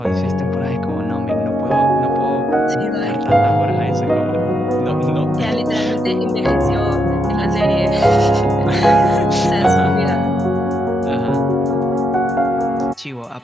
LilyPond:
<<
  \new Staff \with { instrumentName = "Grand piano" } { \time 4/4 \key fis \major \tempo 4 = 75 << { cis''4. dis''8 gis''4 fis''4 | eis''4 dis''2 r4 | cis''4. dis''8 eis''4 gis''4 | fis''2. fis''16 eis''8. | } \\ { ais'2 <cis'' dis''>4 <ais' dis''>4 | b'4 <fis' b'>2 r4 | <eis' gis'>2 <gis' b'>4 <b' eis''>4 | <ais' cis''>2. r4 | } >> }
  \new Staff \with { instrumentName = "Grand piano" } { \time 4/4 \key fis \major fis,16 cis16 ais16 cis'16 dis'16 cis'16 ais16 cis'16 cis16 fis'16 ais16 cis'16 dis'16 cis'16 ais16 cis'16 | gis,16 dis16 fis16 b16 dis'16 b16 fis16 b16 dis16 dis'16 fis16 b16 dis'16 b16 fis16 b16 | cis,16 gis,16 cis16 eis16 gis16 eis16 cis16 eis16 gis,16 cis'16 cis16 eis16 gis16 eis16 cis16 eis16 | fis,16 cis16 ais16 cis'16 fis'16 cis'16 ais16 cis'16 cis16 fis'16 ais16 cis'16 fis'16 cis'16 ais16 cis'16 | }
>>